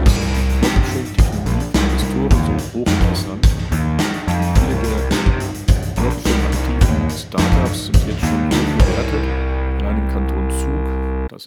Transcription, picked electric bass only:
\new Staff \with { instrumentName = "Picked electric bass" } { \clef bass \time 4/4 \key c \minor \tempo 4 = 106 c,4 c8 r4 bes,,16 r16 c,8 c,8 | ees,8 r8 f,8 r4 ees,8 r8 f,8 | c,4 c8 r4 bes,,16 r16 c,8 c,8 | ees,8 r8 f,8 r4 ees,8 d,8 c,8~ |
c,1 | }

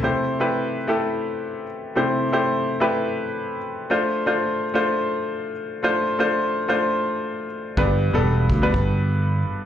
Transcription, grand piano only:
<<
  \new Staff \with { instrumentName = "Grand piano" } { \time 4/4 \key c \major \tempo 4 = 124 <a e' g' c''>8 r16 <a e' g' b'>8. r16 <a e' g' a'>4. r8. | <a e' g' c''>8 r16 <a e' g' c''>8. r16 <a e' g' b'>4. r8. | <a d' f' c''>8 r16 <a d' f' c''>8. r16 <a d' f' c''>4. r8. | <a d' f' c''>8 r16 <a d' f' c''>8. r16 <a d' f' c''>4. r8. |
<g b d' b'>8 r16 <g b d' a'>8. r16 <g b d' b'>4. r8. | }
  \new Staff \with { instrumentName = "Grand piano" } { \clef bass \time 4/4 \key c \major c4. r2 r8 | c4. r2 r8 | r1 | r1 |
g,4. r2 r8 | }
>>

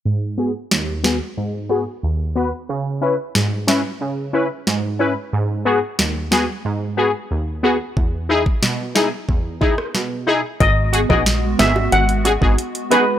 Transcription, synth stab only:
\new Staff \with { instrumentName = "Synth stab" } { \time 4/4 \key gis \minor \tempo 4 = 91 << { r8 <b fis' gis'>16 r8. <b fis' gis'>16 r8. <b fis' gis'>16 r8. <b fis' b'>16 r16 | r8 <cis' e' b'>16 r8. <cis' e' b'>16 r8. <cis' e' b'>16 r8. <cis' e' b'>16 r16 | r8 <b fis' gis'>16 r8. <b fis' gis'>16 r8. <b fis' gis'>16 r8. <b fis' gis'>16 r16 | r8 <dis' e' gis'>16 r8. <dis' e' gis'>16 r8. <dis' e' gis'>16 r8. <dis' e' gis'>16 r16 |
r8 <fis' gis'>16 <b dis' fis' gis'>16 r8 <b dis' fis' gis'>16 r8. <fis' gis'>16 <b dis' fis' gis'>16 r8 <b dis' fis' gis'>16 r16 | } \\ { gis,4 dis,4 gis,4 dis,4 | cis4 gis,4 cis4 gis,4 | gis,4 dis,4 gis,4 dis,4 | e,4 b,4 e,4 b,4 |
r1 | } >> }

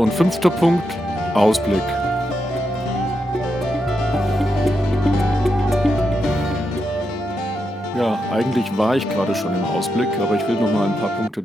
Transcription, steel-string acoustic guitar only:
\new Staff \with { instrumentName = "Steel-string acoustic guitar" } { \time 6/8 \key g \dorian \tempo 4. = 106 <g, d g bes d' g'>8 <g bes d' g'>16 <g bes d' g'>8 <g bes d' g'>16 <g, d g bes d' g'>8 <g bes d' g'>16 <g bes d' g'>8 <g bes d' g'>16 | <d f d' f' a'>8 <f d' f' a'>16 <d' f' a'>8 <d' f' a'>16 <d f d' f' a'>8 <f d' a'>16 <d' f' a'>8 <d' f' a'>16 | <c g c' d' c''>8 <g c' d' c''>16 <c' d' c''>8 <c' d' c''>16 <c g c' d' c''>8 <g c' d' c''>16 <c' d' c''>8 <c' d' c''>16 | <f c' g' a'>8 <f c' g' a'>16 <c' g' a'>8 <c' g' a'>16 <f c' g' a'>8 <f c' g' a'>16 <c' g' a'>8 <c' g' a'>16 |
<a, e g c' e' a'>8 <g c' e' a'>16 <g c' e' a'>8 <g c' e' a'>16 <a, e g c' e' a'>8 <g c' e' a'>16 <g c' e' a'>8 <g c' e' a'>16 | <g, d f bes d' bes'>8 <f bes d' bes'>16 <f bes d' bes'>8 <f bes d' bes'>16 <g, d f bes d' bes'>8 <f bes d' bes'>16 <f bes d' bes'>8 <f bes d' bes'>16 | <f c' f' a'>8 <f c' f' a'>16 <c' f' a'>8 <c' f' a'>16 <f c' f' a'>8 <f c' f' a'>16 <c' f' a'>8 <c' f' a'>16 | <g, d g bes d' a'>8 <g bes d' a'>16 <g bes d' a'>8 <g bes d' a'>16 <g, d g bes d' a'>8 <g bes d' a'>16 <g bes d' a'>8 <g bes d' a'>16 |
<g, d g bes d' bes'>8 <g bes d' bes'>16 <g bes d' bes'>8 <g bes d' bes'>16 <g, d g bes d' bes'>8 <g bes d' bes'>16 <g bes d' bes'>8 <g bes d' bes'>16 | <d f d' f' a'>8 <f d' f' a'>16 <d' f' a'>8 <d' f' a'>16 <d f d' f' a'>8 <f d' f' a'>16 <d' f' a'>8 <f' a'>16 | }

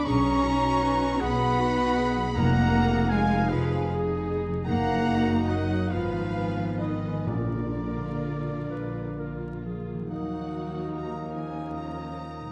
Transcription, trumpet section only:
\new Staff \with { instrumentName = "Trumpet section" } { \time 6/8 \key ees \minor \tempo 4. = 49 bes''4. fis''4. | ges''4 f''8 ces''8 r4 | ges''4 ees''8 ces''4 ces''8 | bes'2~ bes'8 r8 |
r2. | }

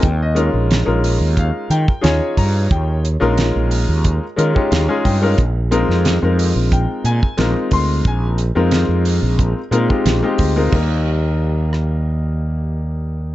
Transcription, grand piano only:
\new Staff \with { instrumentName = "Grand piano" } { \time 4/4 \key ees \mixolydian \tempo 4 = 90 << { g''16 ees''16 r4. f''8 g''8 aes''8 bes''8 | g''8 r2 ees''16 des''16 f''16 aes''16 g''8 | r2 g''8 aes''8 bes''8 c'''8 | aes''8 r2. r8 |
r1 | } \\ { r8 <aes des' ees' f' bes'>8. <aes des' ees' f' bes'>4. r16 <des' ees' f' aes' des''>4~ | <des' ees' f' aes' des''>8 r16 <aes des' ees' f' bes'>4. r16 <aes des' ees' f' bes'>16 <aes des' ees' f' g'>8 <aes des' ees' f' aes'>8 <aes des' ees' f' bes'>16 | r8 <aes c' ees' f' bes'>8. <aes c' ees' f' bes'>4. r16 <aes c' ees' f' bes'>4~ | <aes c' ees' f' bes'>8 r16 <aes c' ees' f' bes'>4. r16 <aes c' ees' f' bes'>16 <aes c' ees' f' g'>8 <aes c' ees' f' g'>8 <aes c' ees' f' bes'>16 |
<g bes ees' g' bes'>1 | } >> }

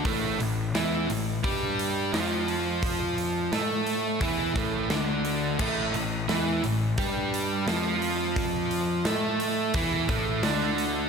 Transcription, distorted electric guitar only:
\new Staff \with { instrumentName = "Distorted electric guitar" } { \clef bass \time 4/4 \key c \lydian \tempo 4 = 87 <a, a>8 a,8 <e e'>8 a,8 <g g'>4 <f f'>4~ | <f f'>4 <a a'>4 <e e'>8 <a, a>8 <d d'>4 | <a, a>8 a,8 <e e'>8 a,8 <g g'>4 <f f'>4~ | <f f'>4 <a a'>4 <e e'>8 <a, a>8 <d d'>4 | }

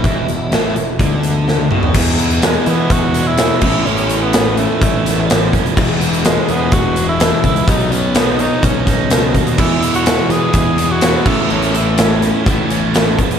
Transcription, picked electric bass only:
\new Staff \with { instrumentName = "Picked electric bass" } { \clef bass \time 4/4 \key e \mixolydian \tempo 4 = 126 e,,8 e,,8 a,,8 e,,8 d,4. b,,8 | \key e \major e,4. e8 e,4. a,,8 | a,,2 a,,4. f,,8 | e,,4. e,8 e,,4. cis,8 |
b,,2 b,,4 cis,8 dis,8 | e,4. e8 e,4. a,,8 | a,,2 a,,4. e,8 | }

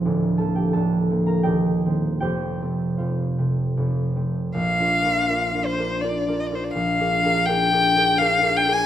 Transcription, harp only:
\new Staff \with { instrumentName = "Harp" } { \time 3/4 \key bes \major \tempo 4 = 82 << { f''8 <a' a''>16 <g' g''>16 <a' a''>8. <bes' bes''>16 <g' ees'' g''>4 | <g' c'' g''>4 <f' c'' f''>2~ | <f' c'' f''>2.~ | <f' c'' f''>2. | } \\ { <d,, d, f>8 <f bes>8 <d,, d,>8 <f bes>8 <ees,, ees,>8 <ees bes c'>8 | <f,, f,>8 <c a c'>8 <f,, f,>8 <c a c'>8 <f,, f,>8 <c a c'>8 | \tuplet 3/2 { bes,,8 <d' f' bes'>8 <d' f' bes'>8 <d' f' bes'>8 <d' f' bes'>8 <d' f' bes'>8 <d' f' bes'>8 <d' f' bes'>8 <d' f' bes'>8 } | \tuplet 3/2 { bes,,8 <d' aes' bes'>8 <d' aes' bes'>8 <d' aes' bes'>8 <d' aes' bes'>8 <d' aes' bes'>8 <d' aes' bes'>8 <d' aes' bes'>8 <d' aes' bes'>8 } | } >> }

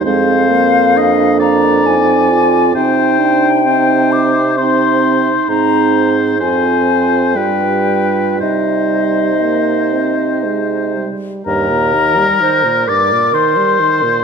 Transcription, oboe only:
\new Staff \with { instrumentName = "Oboe" } { \time 3/4 \key c \minor \tempo 4 = 65 c''4 ees''8 d''4. | c''4 c''4 c''4 | c''4 c''4 b'4 | c''2~ c''8 r8 |
\key ees \major bes'4. d''8 c''4 | }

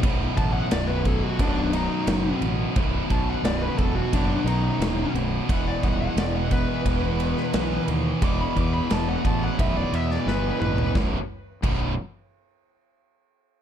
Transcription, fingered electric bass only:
\new Staff \with { instrumentName = "Fingered electric bass" } { \clef bass \time 4/4 \key b \major \tempo 4 = 88 b,,,8 a,,8 b,,,4 b,,,4 fis,,8 a,,8 | b,,,8 b,,8 b,,,8 e,,8 fis,,8 b,,8 dis,,8 b,,,8 | e,,8 dis,,8 e,,4 e,,4 b,,8 dis,8 | e,,8 e,8 e,,8 a,,8 b,,,8 e,8 g,,8 a,,8 |
b,,,8 r8 b,,,8 r2 r8 | }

